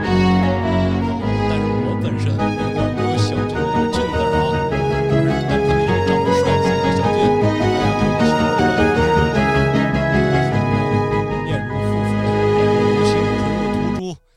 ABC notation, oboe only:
X:1
M:6/8
L:1/16
Q:3/8=103
K:G#m
V:1 name="Oboe"
a8- a2 z2 | b8- b z3 | d2 d2 d2 d2 d2 d2 | f2 f2 f2 f2 f2 f2 |
g2 g2 g2 g2 g2 g2 | g2 g2 g2 g2 g2 g2 | b12 | f12 |
g6 g6 | b6 b2 a2 g2 | b12- | b12 |]